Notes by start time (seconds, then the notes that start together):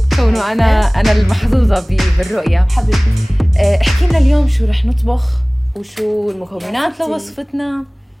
0.02 C#2
0.12 kick, clap
0.35 open hi-hat
0.59 F#1, kick
0.82 open hi-hat
0.95 F#1
1.05 kick, clap
1.19 F#2
1.29 open hi-hat
1.42 E1
1.52 kick
1.66 F#1
1.76 open hi-hat
1.89 F#1
1.99 kick, clap
2.23 open hi-hat
2.46 A1, kick
2.70 open hi-hat
2.83 A1
2.93 kick, clap
3.06 A2
3.17 open hi-hat
3.30 G1
3.40 E2, kick
3.53 open hi-hat
3.63 open hi-hat
3.77 A1
3.87 kick, clap
4.10 B1, kick, crash